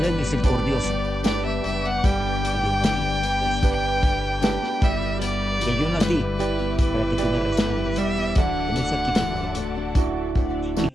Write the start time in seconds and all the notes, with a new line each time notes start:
Already playing: G1 G3 B4 D5 G5 D6
0.04 G3 B3 D4 G4, closed hi-hat, tambourine
0.24 G3 B3 D4 G4, tambourine
0.44 D4 G4 B4 D5, kick, closed hi-hat, tambourine
0.83 G1 G3 B3 D4 G4, closed hi-hat, tambourine
1.05 tambourine
1.23 G2 D3 G3 B3 D4 G4 B4 D5, snare, closed hi-hat, tambourine
1.43 G3 B3 D4 G4 E5
1.63 F#1 G3 B3 D4 G4, closed hi-hat, tambourine
1.83 G3 B3 D4 G4 F#5, tambourine
2.03 G1 G2 D3 G3 B3 D4 G4 G5, kick, closed hi-hat, tambourine
2.43 G3 B3 D4 G4, closed hi-hat, tambourine
2.83 G2 D3 G3 B3 D4 G4, snare, closed hi-hat, tambourine
3.04 tambourine
3.22 G3 B3 D4 G4, closed hi-hat, tambourine
3.41 G3 B3 D4 G4, tambourine
3.63 D4 G4 B4, kick, closed hi-hat, tambourine
4.01 G3 B3 D4 G4, kick, closed hi-hat, tambourine
4.41 G2 D3 G3 B3 D4 G4 B4, snare, closed hi-hat, tambourine
4.61 G3 B3 D4 G4, snare
4.81 G1 G3 B3 E4 G4 E5 D6, kick, closed hi-hat, tambourine
5.00 G3 B3 E4 G4, tambourine
5.20 G2 D3 G3 B3 E4 G4 D5, closed hi-hat, tambourine
5.59 G3 B3 E4 G4, closed hi-hat, tambourine
5.99 G2 D3 G3 B3 E4 G4 B4, snare, closed hi-hat, tambourine
6.20 tambourine
6.38 G3 B3 E4 G4 D5, closed hi-hat, tambourine
6.58 G3 B3 E4 G4, tambourine
6.78 B4, kick, closed hi-hat, tambourine
7.18 G3 B3 E4 G4 D5, closed hi-hat, tambourine
7.57 G2 D3 G3 B3 E4 G4, snare, closed hi-hat, tambourine
7.77 G3 B3 E4 G4
7.96 E1 G3 B3 E4 G4 E5, closed hi-hat, tambourine
8.16 G3 B3 E4 G4, tambourine
8.36 D1 D3 E3 A3 D4 F#4 A4 D5 F#5, kick, closed hi-hat, tambourine
8.76 A3 D4 F#4 D5, closed hi-hat, tambourine
9.15 D3 E3 A3 D4 F#4 D5, snare, closed hi-hat, tambourine
9.36 tambourine
9.55 A3 D4 F#4 D5, closed hi-hat, tambourine
9.75 A3 D4 F#4 D5
9.95 D4 E4 F#4, kick, closed hi-hat, tambourine
10.35 A3 D4 F#4 D5, kick, closed hi-hat, tambourine
10.77 D3 E3 A3 D4 E4 F#4 D5, snare, tambourine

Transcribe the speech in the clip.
eres misericordioso. Ayuno a ti, mi Señor. Y ayuno a ti para que tú me respondas, como dice aquí tu palabra. Y